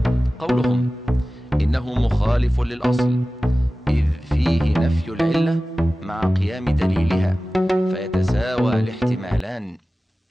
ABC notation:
X:1
M:4/4
L:1/16
Q:1/4=102
K:Bdor
V:1 name="FM bass" clef=bass
B,,,2 z B,, B,,2 z B,,, z2 D,,2 z A,,, G,,, A,,, | B,,,2 z B,, B,,2 z B,,,2 z D,,2 z D,, E,, D,, | E,,2 z E, E,2 z E,, z2 F,,2 z D,, F,, E,, | F,,2 z F, F,2 z F,, B,,, z B,, A,, z B,, z A,,, |]